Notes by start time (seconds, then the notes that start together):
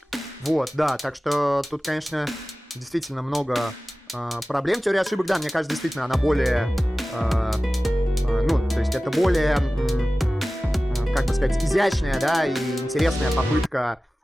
0.13 finger snap, snare, closed hi-hat
0.46 closed hi-hat
0.67 closed hi-hat
0.88 closed hi-hat
0.99 closed hi-hat
1.32 closed hi-hat
1.64 closed hi-hat
1.85 closed hi-hat
2.06 closed hi-hat
2.28 finger snap, snare
2.49 closed hi-hat
2.71 closed hi-hat
3.03 closed hi-hat
3.35 closed hi-hat
3.56 finger snap, snare, closed hi-hat
3.89 closed hi-hat
4.10 closed hi-hat
4.31 closed hi-hat
4.42 closed hi-hat
4.74 closed hi-hat
5.06 cross-stick, closed hi-hat
5.28 closed hi-hat
5.35 closed hi-hat
5.42 closed hi-hat
5.49 closed hi-hat
5.71 finger snap, snare
5.92 closed hi-hat
6.13 B1 D5, kick, closed hi-hat
6.35 A#4
6.46 closed hi-hat
6.56 B2 B4
6.67 B1
6.78 B1 F#4, kick, closed hi-hat
6.99 E4, finger snap, snare, closed hi-hat
7.21 B1
7.31 B1 F#4, kick, closed hi-hat
7.53 closed hi-hat
7.64 B4
7.74 closed hi-hat
7.85 F#1 A#4, closed hi-hat
8.06 F#4
8.17 closed hi-hat
8.28 A#4
8.49 C#2 F#4, kick, closed hi-hat
8.70 E4, closed hi-hat
8.92 closed hi-hat
9.03 F#4
9.13 A#4, finger snap, snare
9.24 F#1, kick
9.35 closed hi-hat
9.56 G1 D5, kick, closed hi-hat
9.77 A#4
9.89 closed hi-hat
9.99 B4
10.21 G2 F#4, kick, closed hi-hat
10.42 E4, finger snap, snare, closed hi-hat
10.63 G1
10.74 G1 F#4, kick, closed hi-hat
10.95 closed hi-hat
11.06 B4
11.17 closed hi-hat
11.28 E1 G4, closed hi-hat, swell
11.49 E4
11.60 F#1, closed hi-hat
11.71 G4
11.92 D1 F#4, kick, cross-stick, closed hi-hat
12.14 E4, closed hi-hat
12.21 closed hi-hat
12.28 closed hi-hat
12.35 closed hi-hat
12.46 F#4
12.56 G4, finger snap, snare
12.78 closed hi-hat
12.98 B1 D3 F#3 B3 F#4 B4 D5 F#5 D6, kick, closed hi-hat, crash, downlifter
13.21 A#4
13.32 closed hi-hat
13.42 B2 B4
13.53 B1
13.62 D3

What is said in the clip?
Вот, да, так что тут, конечно, действительно много э, проблем. Теория ошибок, да, мне кажется, действительно, она более, э, э, ну, то есть это более, э, как бы сказать, изящная, да, и интересная попытка...